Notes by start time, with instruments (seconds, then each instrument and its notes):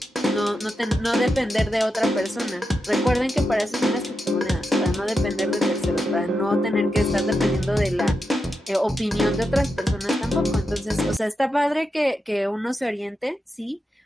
0.02 open hi-hat
0.16 cross-stick, snare, closed hi-hat, tambourine
0.24 tine electric piano G#3 D4 F4 G4 C5, snare, tambourine
0.38 tambourine
0.47 open hi-hat
0.60 closed hi-hat, tambourine
0.69 closed hi-hat, tambourine
0.83 cross-stick, tambourine
0.91 kick, cross-stick, open hi-hat
1.05 closed hi-hat, tambourine
1.14 tine electric piano G#3 D4 F4 G4 C5, snare, tambourine
1.28 kick, closed hi-hat, tambourine
1.36 open hi-hat
1.50 closed hi-hat, tambourine
1.58 kick, closed hi-hat, tambourine
1.72 tambourine
1.81 open hi-hat
1.95 cross-stick, closed hi-hat, tambourine
2.03 tine electric piano G#3 D4 F4 G4 C5, snare, tambourine
2.17 tambourine
2.26 open hi-hat
2.40 snare, closed hi-hat, tambourine
2.48 closed hi-hat, tambourine
2.62 cross-stick, tambourine
2.70 kick, cross-stick, open hi-hat
2.84 closed hi-hat, tambourine
2.93 tine electric piano G#3 D4 F4 G4 C5, snare, tambourine
3.07 kick, closed hi-hat, tambourine
3.15 open hi-hat
3.29 closed hi-hat, tambourine
3.37 tine electric piano G#3 D4 F4 G4 C5, kick, closed hi-hat, tambourine
3.52 tambourine
3.60 open hi-hat
3.74 cross-stick, snare, closed hi-hat, tambourine
3.82 tine electric piano G#3 D4 F4 G4 C5, snare, tambourine
3.96 tambourine
4.05 open hi-hat
4.19 closed hi-hat, tambourine
4.27 tine electric piano G#3 D4 F4 G4 C5, closed hi-hat, tambourine
4.41 cross-stick, tambourine
4.49 kick, cross-stick, open hi-hat
4.63 closed hi-hat, tambourine
4.72 tine electric piano G#3 D4 F4 G4 C5, snare, tambourine
4.86 kick, closed hi-hat, tambourine
4.94 open hi-hat
5.08 closed hi-hat, tambourine
5.17 tine electric piano G#3 D4 F4 G4 C5, kick, closed hi-hat, tambourine
5.31 closed hi-hat, tambourine
5.39 tine electric piano G#3 D4 F4 G4 C5, open hi-hat
5.53 cross-stick, closed hi-hat, tambourine
5.61 tine electric piano G#3 D4 F4 G4 C5, snare, tambourine
5.75 tambourine
5.84 tine electric piano G#3 D4 F4 G4 C5, kick, open hi-hat
5.98 snare, closed hi-hat, tambourine
6.06 tine electric piano G#3 D4 F4 G4 C5
6.29 tine electric piano G#3 D4 F4 G4 C5
6.51 tine electric piano G#3 D4 F4 G4 C5
6.73 tine electric piano G#3 D4 F4 G4 C5
6.96 tine electric piano G#3 D4 F4 G4 C5, kick, closed hi-hat, crash, tambourine
7.10 analog synth bass F1, tambourine
7.18 open hi-hat
7.32 analog synth bass F1, cross-stick, closed hi-hat, tambourine
7.41 tine electric piano G#3 D4 F4 G4 C5, snare, tambourine
7.54 kick, tambourine
7.63 open hi-hat
7.77 kick, closed hi-hat, tambourine
7.85 closed hi-hat, tambourine
7.99 tine electric piano G#3 D4 F4 G4 C5, cross-stick, tambourine
8.08 analog synth bass F1, kick, cross-stick, open hi-hat
8.22 closed hi-hat, tambourine
8.30 snare, tambourine
8.44 analog synth bass F1, closed hi-hat, tambourine
8.52 open hi-hat
8.66 closed hi-hat, tambourine
8.75 closed hi-hat, tambourine
8.89 analog synth bass F1, tambourine
8.97 open hi-hat
9.11 analog synth bass F1, cross-stick, closed hi-hat, tambourine
9.20 tine electric piano G#3 D4 F4 G4 C5, snare, tambourine
9.34 tambourine
9.42 open hi-hat
9.56 kick, closed hi-hat, tambourine
9.64 closed hi-hat, tambourine
9.78 cross-stick, tambourine
9.87 kick, cross-stick, open hi-hat
10.01 closed hi-hat, tambourine
10.09 snare, tambourine
10.23 analog synth bass F1, closed hi-hat, tambourine
10.31 tine electric piano G#3 D4 F4 G4 C5, open hi-hat
10.45 closed hi-hat, tambourine
10.54 kick, closed hi-hat, tambourine
10.68 analog synth bass G#1, tambourine
10.76 open hi-hat
10.90 analog synth bass G#1, cross-stick, closed hi-hat, tambourine
10.99 tine electric piano A#3 D#4 F4 G#4 C5, snare, tambourine
11.13 kick, tambourine